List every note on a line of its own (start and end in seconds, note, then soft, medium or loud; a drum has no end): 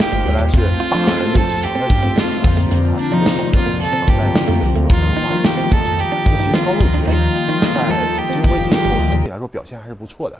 0.00 0.56 A#3 medium
0.00 0.49 D#4 medium
0.00 0.56 D#4 medium
0.00 0.55 F4 medium
0.00 0.37 G4 medium
0.00 0.49 G4 medium
0.00 0.56 G4 medium
0.00 4.86 C5 medium
0.00 0.55 D#5 medium
0.00 0.49 F5 medium
0.00 snare loud
0.00 tambourine medium
0.12 0.23 G1 loud
0.12 0.22 G3 medium
0.12 closed hi-hat soft
0.26 0.37 D2 medium
0.26 muted clean electric guitar stroke soft
0.26 open hi-hat medium
0.39 0.50 D#2 medium
0.39 0.49 G3 medium
0.39 closed hi-hat medium
0.53 0.74 F2 loud
0.53 0.83 A3 medium
0.53 0.84 C4 medium
0.53 4.86 F4 medium
0.53 1.38 F4 medium
0.53 0.84 F4 medium
0.53 2.43 A4 medium
0.53 2.43 A5 medium
0.53 kick loud
0.53 closed hi-hat loud
0.66 muted clean electric guitar stroke soft
0.66 closed hi-hat medium
0.80 0.90 F4 medium
0.80 closed hi-hat medium
0.94 1.15 F3 loud
0.94 1.74 A3 medium
0.94 1.74 C4 medium
0.94 1.03 D4 medium
0.94 1.75 F4 medium
0.94 closed hi-hat medium
1.07 snare loud
1.07 tambourine medium
1.20 1.30 C4 medium
1.20 closed hi-hat soft
1.35 1.66 F2 medium
1.35 1.44 A3 medium
1.35 1.65 A4 loud
1.35 kick medium
1.35 closed hi-hat medium
1.49 closed hi-hat medium
1.63 2.21 G4 loud
1.63 closed hi-hat medium
1.75 1.85 C4 medium
1.75 closed hi-hat soft
1.89 2.10 G2 medium
1.89 muted clean electric guitar stroke soft
1.89 kick loud
1.89 closed hi-hat medium
2.03 2.44 A3 medium
2.03 2.12 C4 medium
2.03 2.44 C4 medium
2.03 2.44 F4 medium
2.03 closed hi-hat medium
2.16 2.26 G3 medium
2.16 2.59 F4 medium
2.16 snare loud
2.16 tambourine medium
2.30 muted clean electric guitar stroke soft
2.30 closed hi-hat medium
2.44 2.65 F2 loud
2.44 2.99 D3 medium
2.44 2.99 F3 medium
2.44 2.99 A#3 medium
2.44 2.99 C4 medium
2.44 2.99 F4 medium
2.44 4.88 D5 medium
2.44 9.22 A#5 medium
2.44 kick loud
2.44 open hi-hat medium
2.57 2.67 A3 medium
2.57 closed hi-hat medium
2.71 2.92 F2 loud
2.71 2.81 A#3 medium
2.71 closed hi-hat medium
2.85 closed hi-hat medium
2.98 3.15 D4 medium
2.98 muted clean electric guitar stroke soft
2.98 closed hi-hat medium
3.12 3.92 C3 medium
3.12 3.33 F3 loud
3.12 3.92 F3 medium
3.12 3.92 A#3 medium
3.12 3.92 C4 medium
3.12 3.22 D4 medium
3.12 3.54 D#4 medium
3.12 3.92 F4 medium
3.12 closed hi-hat medium
3.26 snare loud
3.26 tambourine medium
3.39 3.49 C4 medium
3.39 closed hi-hat medium
3.53 3.84 F2 loud
3.53 3.79 F4 medium
3.53 muted clean electric guitar stroke soft
3.53 kick medium
3.53 closed hi-hat medium
3.66 3.76 A#3 medium
3.66 closed hi-hat medium
3.80 4.11 A4 loud
3.80 muted clean electric guitar stroke soft
3.80 closed hi-hat medium
3.93 4.03 C4 medium
3.93 closed hi-hat soft
4.07 4.28 G2 medium
4.07 4.17 A#3 medium
4.07 4.63 G4 loud
4.07 kick medium
4.07 closed hi-hat medium
4.21 4.71 D3 medium
4.21 4.71 F3 medium
4.21 4.71 A#3 medium
4.21 4.72 C4 medium
4.21 4.72 F4 medium
4.21 closed hi-hat medium
4.35 snare loud
4.35 tambourine medium
4.48 4.59 F2 medium
4.48 4.58 A3 medium
4.48 closed hi-hat medium
4.62 4.73 C2 loud
4.62 muted clean electric guitar stroke soft
4.62 open hi-hat medium
4.76 4.86 D2 loud
4.76 4.85 A3 medium
4.76 closed hi-hat medium
4.89 5.10 D#2 loud
4.89 5.19 D#3 medium
4.89 5.19 F3 medium
4.89 5.20 G3 medium
4.89 5.20 A#3 medium
4.89 9.26 F4 medium
4.89 5.46 F4 loud
4.89 5.20 F4 medium
4.89 9.22 D#5 medium
4.89 9.22 G5 medium
4.89 kick loud
4.89 closed hi-hat medium
5.03 muted clean electric guitar stroke soft
5.03 closed hi-hat medium
5.17 5.26 D#4 medium
5.17 closed hi-hat medium
5.30 6.10 D#3 medium
5.30 5.51 D#3 loud
5.30 6.10 F3 medium
5.30 6.10 G3 medium
5.30 6.10 A#3 medium
5.30 5.40 D4 medium
5.30 6.11 F4 medium
5.30 closed hi-hat medium
5.44 5.74 G4 medium
5.44 muted clean electric guitar stroke soft
5.44 snare loud
5.44 tambourine medium
5.57 5.67 C4 medium
5.57 closed hi-hat soft
5.71 6.02 F2 loud
5.71 5.81 A#3 medium
5.71 6.01 A4 loud
5.71 kick medium
5.71 closed hi-hat medium
5.86 closed hi-hat medium
5.99 6.56 G4 loud
5.99 closed hi-hat medium
6.12 6.22 D4 medium
6.12 closed hi-hat soft
6.26 6.47 G2 medium
6.26 muted clean electric guitar stroke soft
6.26 kick loud
6.26 closed hi-hat medium
6.39 6.89 D#3 medium
6.39 6.89 F3 medium
6.39 6.90 G3 medium
6.39 6.90 A#3 medium
6.39 6.49 D#4 medium
6.39 6.90 F4 medium
6.39 closed hi-hat medium
6.54 6.63 C4 medium
6.54 6.95 F4 medium
6.54 snare loud
6.54 tambourine medium
6.67 muted clean electric guitar stroke soft
6.67 closed hi-hat medium
6.80 7.01 D2 medium
6.80 kick medium
6.80 open hi-hat medium
6.94 7.04 D4 medium
6.94 closed hi-hat medium
7.07 7.28 D#2 loud
7.07 7.37 D#3 medium
7.07 7.37 F3 medium
7.07 7.38 G3 medium
7.07 7.38 A#3 medium
7.07 7.17 D#4 medium
7.07 7.38 F4 medium
7.07 7.92 F4 loud
7.07 closed hi-hat loud
7.21 closed hi-hat medium
7.35 muted clean electric guitar stroke soft
7.35 closed hi-hat medium
7.48 8.28 D#3 medium
7.48 7.69 D#3 loud
7.48 8.28 F3 medium
7.48 8.28 G3 medium
7.48 8.28 A#3 medium
7.48 7.58 D#4 medium
7.48 8.29 F4 medium
7.48 closed hi-hat medium
7.62 snare loud
7.62 tambourine medium
7.76 7.85 C4 medium
7.76 closed hi-hat medium
7.89 8.20 D#2 loud
7.89 8.20 A4 loud
7.89 muted clean electric guitar stroke medium
7.89 closed hi-hat medium
8.03 8.13 A#3 medium
8.03 closed hi-hat medium
8.16 8.45 G4 loud
8.16 muted clean electric guitar stroke soft
8.16 closed hi-hat medium
8.30 8.39 C4 medium
8.30 closed hi-hat medium
8.43 8.65 F1 medium
8.43 8.53 A#3 medium
8.43 8.70 G4 loud
8.43 kick medium
8.43 closed hi-hat medium
8.57 9.07 D#3 medium
8.57 9.07 F3 medium
8.57 9.08 G3 medium
8.57 9.08 A#3 medium
8.57 9.08 F4 medium
8.57 closed hi-hat medium
8.72 9.10 G4 loud
8.72 snare loud
8.72 tambourine medium
8.85 8.95 G1 loud
8.85 8.94 G3 medium
8.85 closed hi-hat soft
8.98 9.09 D2 loud
8.98 muted clean electric guitar stroke soft
8.98 open hi-hat medium
9.12 9.23 D#2 medium
9.12 9.22 G3 medium
9.12 closed hi-hat medium